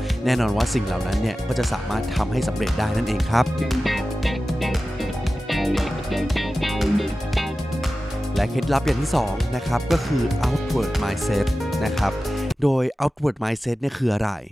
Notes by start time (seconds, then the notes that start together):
0.09 A#2 C#4 F4 A#4 C#5 F5 C#6, kick, closed hi-hat
0.35 A#1, closed hi-hat
0.48 closed hi-hat
0.61 G#1, kick, clap, closed hi-hat
0.74 closed hi-hat
0.87 G#1, closed hi-hat
1.00 G#1, closed hi-hat
1.12 G#1, kick, closed hi-hat
1.26 closed hi-hat
1.39 A#1, closed hi-hat
1.51 closed hi-hat
1.64 F1, kick, clap, closed hi-hat
1.90 F1 C#4 F4 A#4 F5, closed hi-hat
2.03 closed hi-hat
2.16 G#1 G#2 C4 D#4 G#4 C5 D#5 G#5 D#6, kick, closed hi-hat, high tom
2.42 G#1, closed hi-hat, high tom
2.56 closed hi-hat
2.68 D#2, kick, clap, closed hi-hat
2.81 closed hi-hat
2.94 G#1, closed hi-hat
3.07 G#1, closed hi-hat
3.20 D#2, kick, closed hi-hat
3.33 closed hi-hat
3.46 D#2, closed hi-hat, high tom
3.58 closed hi-hat, high tom
3.71 G#1, kick, clap, closed hi-hat
3.97 G#1 C4 D#4 G#4 C5, closed hi-hat
4.10 closed hi-hat
4.23 B1 B2 B3 D#4 F#4 B4 F#5 D#6, kick, closed hi-hat, high tom
4.48 B1, closed hi-hat, high tom
4.62 closed hi-hat
4.74 F#1, kick, clap, closed hi-hat
4.88 closed hi-hat
5.00 F#1, closed hi-hat
5.13 F#1, closed hi-hat
5.27 F#1, kick, closed hi-hat
5.40 closed hi-hat
5.52 F#1, closed hi-hat, high tom
5.65 closed hi-hat
5.78 F#1, kick, clap, closed hi-hat
5.91 high tom
6.04 F#1 B3 D#4 F#4 D#5, closed hi-hat
6.17 closed hi-hat
6.30 G#1 G#2 C4 D#4 G#4 C5 G#5, kick, closed hi-hat, high tom
6.55 G#1, closed hi-hat, high tom
6.69 closed hi-hat
6.81 D#2, kick, clap, closed hi-hat
6.95 closed hi-hat
7.08 G#1, closed hi-hat
7.20 G#1, closed hi-hat
7.33 D#2, kick, closed hi-hat
7.47 closed hi-hat
7.59 D#2, closed hi-hat, high tom
7.72 closed hi-hat, high tom
7.85 G#1, kick, clap, closed hi-hat
8.10 G#1 C4 D#4 G#4 C5, closed hi-hat
8.24 closed hi-hat
8.36 A#2 C#4 F4 A#4 C#5 F5 C#6, kick, closed hi-hat, high tom
8.50 closed hi-hat
8.62 A#1, closed hi-hat, high tom
8.76 closed hi-hat
8.89 G#1, kick, clap, closed hi-hat
9.02 closed hi-hat
9.14 G#1, closed hi-hat
9.27 G#1, closed hi-hat
9.40 G#1, kick, closed hi-hat, swell
9.53 closed hi-hat
9.66 A#1, closed hi-hat, high tom
9.80 closed hi-hat
9.91 A#1, kick, clap, closed hi-hat, mid tom
10.05 clap, closed hi-hat, mid tom
10.18 A#1 C#4 F4 A#4 F5, closed hi-hat
10.31 closed hi-hat, mid tom
10.43 G#1 G#2 C4 D#4 G#4 C5 D#5 G#5 D#6, kick, closed hi-hat, high tom, crash, cabasa
10.56 cabasa
10.70 G#1, closed hi-hat, high tom, cabasa
10.83 G#4, closed hi-hat, cabasa
10.95 D#2, kick, clap, closed hi-hat, cabasa
11.08 closed hi-hat, cabasa
11.21 G#1 G#4, closed hi-hat, cabasa
11.34 G#1, closed hi-hat, cabasa
11.47 D#2, kick, closed hi-hat, cabasa
11.60 A#4, closed hi-hat, cabasa
11.72 D#2, closed hi-hat, high tom, cabasa
11.86 closed hi-hat, high tom, cabasa
11.98 G#1 A#4, kick, clap, closed hi-hat, cabasa
12.12 cabasa
12.25 G#1 C4 D#4 G#4 C5, closed hi-hat, cabasa
12.37 closed hi-hat, cabasa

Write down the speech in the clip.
แน่นอนว่าสิ่งเหล่านั้นเนี่ยก็จะสามารถทำให้สำเร็จได้นั่นเองครับ และเคล็ดลับอย่างที่2นะครับก็คือ outward mindset นะครับ โดย outward mindset เนี่ยคืออะไร